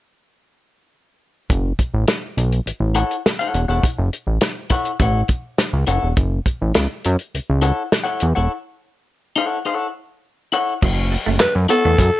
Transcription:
1.50 F#1, kick, closed hi-hat
1.79 kick, closed hi-hat
1.94 A1
2.07 snare, closed hi-hat
2.37 B1, closed hi-hat
2.52 closed hi-hat
2.66 A1, closed hi-hat
2.80 A1
2.95 E4 A4 C#5 F#5, closed hi-hat
3.11 closed hi-hat
3.26 snare, closed hi-hat
3.39 E4 A4 C#5 F#5
3.54 E1, closed hi-hat
3.68 E1 E4 A4 C#5 F#5
3.83 kick, closed hi-hat
3.98 F#1
4.13 closed hi-hat
4.27 A1
4.41 snare, closed hi-hat
4.70 E4 A4 C#5 F#5, kick, closed hi-hat
4.85 closed hi-hat
4.99 A1 E4 A4 C#5 F#5, kick, closed hi-hat
5.28 kick, closed hi-hat
5.58 snare, closed hi-hat
5.73 C#2
5.87 F#1 E4 A4 C#5 F#5, closed hi-hat
6.03 E1
6.17 F#1, kick, closed hi-hat
6.46 kick, closed hi-hat
6.61 A1
6.74 C#2, snare, closed hi-hat
7.04 F#2, closed hi-hat
7.19 closed hi-hat
7.34 C#2, closed hi-hat
7.50 C#2
7.62 E4 A4 C#5 F#5, closed hi-hat
7.92 snare, closed hi-hat
8.04 E4 A4 C#5 F#5
8.20 E2, closed hi-hat
8.35 E1 E4 A4 C#5 F#5
9.36 E4 A4 C#5 F#5
9.65 E4 A4 C#5 F#5
10.52 E4 A4 C#5 F#5
10.82 F#1 F#3, kick, crash
11.11 muted clean electric guitar stroke, open hi-hat
11.26 F#1 A3
11.39 F#2 B4, muted clean electric guitar stroke, snare, clap, closed hi-hat
11.55 F#2
11.69 B3 E4 A4 C#5 F#5, closed hi-hat
11.85 E2 A3
11.99 F#2, muted clean electric guitar stroke, kick, closed hi-hat

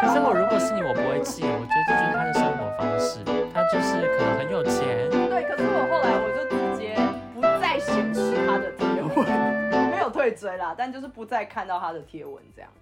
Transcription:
0.02 F1 F3 C4 E4 A4 F5
0.35 E5
0.50 F3 C4 E4 A4
0.81 C5
0.94 E1 E3 B3 D4 G#4 B4 D5
1.42 E3 B3 D4 G#4 B4
1.70 A5
1.87 D#2 D#3 F#3 B3 D#4 A4 G#5
2.14 F#5
2.34 D#3 F#3 B3 D#4 A4
2.59 D#5
2.79 E2 E3 B3 D4 G#4 B4 E5
3.27 E3 B3 D4 G#4 B4
3.57 E5
3.72 A1 E3 G3 C4 E4 A4 D5
4.02 C5
4.20 E3 G3 C4 E4 A4
4.49 B4
4.64 G1 D3 F3 B3 D4 G4
5.11 D3 F3 B3 D4 G4
5.42 D5
5.57 C2 C3 G3 B3 E4 G4 C5
6.04 C3 G3 B3 E4 G4
6.50 G2 C3 G3 B3 E4 G4
6.95 C3 G3 B3 E4 G4
7.42 C2 C3 D3 E3 G3 C4 D4 E4 G4 C5 E5
7.72 D5
7.87 D2 C3 D3 E3 G3 C4 D4 E4 G4 C5
8.15 D4 G4 B4
8.20 E3
8.31 F2 F3 G3 C4 F4 A4 C5
8.36 G4
8.62 muted upright bass stroke
8.79 E2 F3 G3 C4 F4 G4 A4
9.08 D5
9.25 D2 D3 A3 C4 F#4 A4
9.71 A1 D3 A3 C4 F#4 A4
10.00 A4

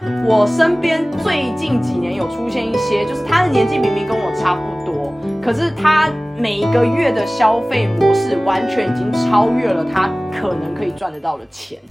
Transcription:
Already playing: F#4
0.06 B2 B3
0.30 E4
0.60 D3
0.84 D4
1.12 F#2 F#4
1.18 E4
1.26 F#4
1.41 B3
1.67 B2
1.94 C#3
2.21 D2 E4
2.49 G3
2.74 D3 B4
3.04 E4
3.29 A2 A4
3.55 G4
3.83 D3 A4
4.12 F#4
4.39 D2 E4
4.94 D3
5.23 G3
5.50 A2 A4
5.78 G3
6.06 D3
6.62 A2 E4
6.92 C#4
7.19 C#4 B4
7.74 A2 A4
8.01 G4
8.31 C#4
8.55 F#4
8.86 B2 D3 B3
9.13 E4
9.40 D3
9.69 D4
9.97 F#2 F#4
10.51 D3
10.79 D4

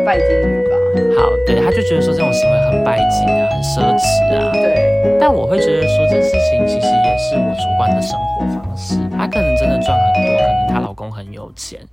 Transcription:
Already playing: C#5
0.13 B1 B4
0.20 C#5
0.30 B4
0.42 F#3 B3 D#4 F#4
0.66 F#2
0.93 F#3 B3 D#4 F#4
0.97 A#4
1.18 B1 B4
1.47 F#3 B3 D#4 F#4 A#4
1.71 F#2 B4
1.95 F#3 B3 D#4 F#4
2.19 F#3 B3 D#4 F#4 D#5
2.43 C#2 D#5
2.71 G#3 C#4 E4 G#4 E5
2.97 G#1 F#5
3.25 G#3 C#4 E4 G#4 E5
3.50 C#2 G#5
3.79 G#3 C#4 E4 G#4 F#5
4.02 G#1 E5
4.22 E5
4.29 G#3 C#4 E4 G#4
4.41 E5
4.51 G#3 C#4 E4 G#4 D#5
4.74 G#1 C#5
5.03 G#3 B3 D#4 G#4
5.27 D#2
5.56 G#3 B3 D#4 G#4 B4
5.80 G#1 D#5
6.09 G#3 B3 D#4 G#4 C#5
6.33 D#2 D#5
6.59 G#3 B3 D#4 G#4
6.81 G#3 B3 D#4 G#4 F#5
6.89 F#5
7.04 B1 D#5
7.32 F#3 B3 D#4 F#4 E5
7.58 F#2 F#5
7.86 F#3 B3 D#4 F#4 E5
8.10 B1 G#5
8.39 F#3 B3 D#4 F#4
8.63 F#2
8.90 F#3 B3 D#4 F#4
9.11 F#3 B3 D#4 F#4
9.33 B1 D#5
9.64 F#3 B3 D#4 F#4 E5
9.86 F#2 F#5
10.15 F#3 B3 D#4 F#4 D#5
10.22 C#5
10.27 D#5
10.39 B1 F#5
10.67 F#3 B3 D#4 F#4

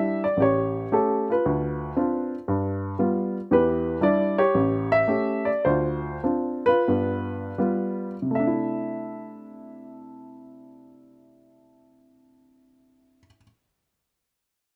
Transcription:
Already playing: G3 D4 E4 G4 E5
0.24 D5
0.37 A1 G4
0.42 C#5
0.92 A3 C#4 G4 A4
1.30 F4 B4
1.46 D2
1.97 C4 D4 F4
2.48 G2
2.99 G3 B3 F4
3.51 E2 E3 G4 B4
4.01 G3 D4 E4 D5
4.38 G4 C#5
4.54 A1
4.92 E5
5.08 A3 C#4 G4
5.45 D5
5.65 D2 F4 C5
6.24 C4 D4 F4
6.66 F4 B4
6.88 G2 B3
7.58 G3 B3 F4
8.22 C3
8.31 A3
8.35 E5
8.39 D4
8.47 E4

